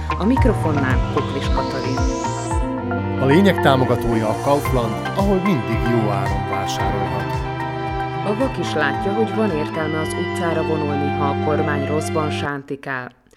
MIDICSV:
0, 0, Header, 1, 5, 480
1, 0, Start_track
1, 0, Key_signature, 0, "major"
1, 0, Tempo, 754717
1, 339, Time_signature, 12, 3, 24, 8
1, 2252, Tempo, 810811
1, 3212, Tempo, 768246
1, 6092, Tempo, 742574
1, 7826, End_track
2, 0, Start_track
2, 0, Title_t, "Violin"
2, 0, Program_c, 0, 40
2, 323, Note_on_c, 0, 72, 34
2, 1775, Note_on_c, 0, 71, 46
2, 1785, Note_off_c, 0, 72, 0
2, 2957, Note_off_c, 0, 71, 0
2, 2960, Note_on_c, 0, 74, 48
2, 3210, Note_on_c, 0, 76, 52
2, 3219, Note_off_c, 0, 74, 0
2, 3699, Note_on_c, 0, 77, 56
2, 3709, Note_off_c, 0, 76, 0
2, 3932, Note_on_c, 0, 79, 60
2, 3942, Note_off_c, 0, 77, 0
2, 4399, Note_on_c, 0, 81, 61
2, 4409, Note_off_c, 0, 79, 0
2, 4644, Note_on_c, 0, 79, 58
2, 4653, Note_off_c, 0, 81, 0
2, 5125, Note_on_c, 0, 81, 49
2, 5134, Note_off_c, 0, 79, 0
2, 5367, Note_off_c, 0, 81, 0
2, 5370, Note_on_c, 0, 79, 63
2, 5848, Note_on_c, 0, 81, 54
2, 5857, Note_off_c, 0, 79, 0
2, 6074, Note_on_c, 0, 83, 60
2, 6083, Note_off_c, 0, 81, 0
2, 6575, Note_on_c, 0, 81, 66
2, 6584, Note_off_c, 0, 83, 0
2, 6823, Note_on_c, 0, 79, 59
2, 6832, Note_off_c, 0, 81, 0
2, 7286, Note_on_c, 0, 76, 62
2, 7296, Note_off_c, 0, 79, 0
2, 7527, Note_on_c, 0, 77, 58
2, 7536, Note_off_c, 0, 76, 0
2, 7769, Note_off_c, 0, 77, 0
2, 7772, Note_on_c, 0, 79, 62
2, 7826, Note_off_c, 0, 79, 0
2, 7826, End_track
3, 0, Start_track
3, 0, Title_t, "Viola"
3, 0, Program_c, 1, 41
3, 332, Note_on_c, 1, 64, 36
3, 1777, Note_on_c, 1, 65, 48
3, 1786, Note_off_c, 1, 64, 0
3, 3093, Note_off_c, 1, 65, 0
3, 3213, Note_on_c, 1, 64, 42
3, 3911, Note_off_c, 1, 64, 0
3, 3935, Note_on_c, 1, 64, 44
3, 4636, Note_off_c, 1, 64, 0
3, 4648, Note_on_c, 1, 64, 44
3, 5357, Note_off_c, 1, 64, 0
3, 5381, Note_on_c, 1, 64, 42
3, 6099, Note_on_c, 1, 65, 42
3, 6108, Note_off_c, 1, 64, 0
3, 6810, Note_off_c, 1, 65, 0
3, 6813, Note_on_c, 1, 65, 52
3, 7515, Note_off_c, 1, 65, 0
3, 7529, Note_on_c, 1, 65, 49
3, 7826, Note_off_c, 1, 65, 0
3, 7826, End_track
4, 0, Start_track
4, 0, Title_t, "Violin"
4, 0, Program_c, 2, 40
4, 341, Note_on_c, 2, 55, 33
4, 461, Note_on_c, 2, 60, 30
4, 471, Note_off_c, 2, 55, 0
4, 567, Note_on_c, 2, 64, 33
4, 576, Note_off_c, 2, 60, 0
4, 698, Note_on_c, 2, 67, 28
4, 707, Note_off_c, 2, 64, 0
4, 830, Note_on_c, 2, 64, 32
4, 839, Note_off_c, 2, 67, 0
4, 958, Note_on_c, 2, 60, 33
4, 968, Note_off_c, 2, 64, 0
4, 1072, Note_on_c, 2, 55, 36
4, 1081, Note_off_c, 2, 60, 0
4, 1192, Note_on_c, 2, 60, 37
4, 1202, Note_off_c, 2, 55, 0
4, 1319, Note_on_c, 2, 64, 40
4, 1329, Note_off_c, 2, 60, 0
4, 1433, Note_on_c, 2, 67, 39
4, 1443, Note_off_c, 2, 64, 0
4, 1559, Note_on_c, 2, 64, 39
4, 1569, Note_off_c, 2, 67, 0
4, 1662, Note_on_c, 2, 60, 39
4, 1672, Note_off_c, 2, 64, 0
4, 1776, Note_off_c, 2, 60, 0
4, 1781, Note_on_c, 2, 59, 45
4, 1891, Note_on_c, 2, 62, 39
4, 1900, Note_off_c, 2, 59, 0
4, 2017, Note_on_c, 2, 65, 42
4, 2027, Note_off_c, 2, 62, 0
4, 2135, Note_on_c, 2, 67, 36
4, 2145, Note_off_c, 2, 65, 0
4, 2258, Note_on_c, 2, 65, 41
4, 2267, Note_off_c, 2, 67, 0
4, 2363, Note_on_c, 2, 62, 36
4, 2372, Note_off_c, 2, 65, 0
4, 2487, Note_on_c, 2, 59, 39
4, 2496, Note_off_c, 2, 62, 0
4, 2597, Note_on_c, 2, 62, 41
4, 2606, Note_off_c, 2, 59, 0
4, 2715, Note_on_c, 2, 65, 38
4, 2724, Note_off_c, 2, 62, 0
4, 2851, Note_on_c, 2, 67, 37
4, 2859, Note_off_c, 2, 65, 0
4, 2982, Note_on_c, 2, 65, 38
4, 2991, Note_off_c, 2, 67, 0
4, 3096, Note_on_c, 2, 62, 34
4, 3105, Note_off_c, 2, 65, 0
4, 3206, Note_off_c, 2, 62, 0
4, 3210, Note_on_c, 2, 67, 37
4, 3910, Note_off_c, 2, 67, 0
4, 3929, Note_on_c, 2, 67, 44
4, 4633, Note_off_c, 2, 67, 0
4, 4643, Note_on_c, 2, 67, 40
4, 5355, Note_off_c, 2, 67, 0
4, 5367, Note_on_c, 2, 67, 36
4, 6074, Note_off_c, 2, 67, 0
4, 6083, Note_on_c, 2, 67, 43
4, 6799, Note_off_c, 2, 67, 0
4, 6807, Note_on_c, 2, 67, 44
4, 7512, Note_off_c, 2, 67, 0
4, 7525, Note_on_c, 2, 67, 48
4, 7826, Note_off_c, 2, 67, 0
4, 7826, End_track
5, 0, Start_track
5, 0, Title_t, "Cello"
5, 0, Program_c, 3, 42
5, 330, Note_on_c, 3, 43, 42
5, 943, Note_off_c, 3, 43, 0
5, 1769, Note_on_c, 3, 43, 46
5, 2366, Note_off_c, 3, 43, 0
5, 3215, Note_on_c, 3, 48, 44
5, 5373, Note_on_c, 3, 45, 39
5, 5382, Note_off_c, 3, 48, 0
5, 6090, Note_on_c, 3, 43, 46
5, 6099, Note_off_c, 3, 45, 0
5, 7826, Note_off_c, 3, 43, 0
5, 7826, End_track
0, 0, End_of_file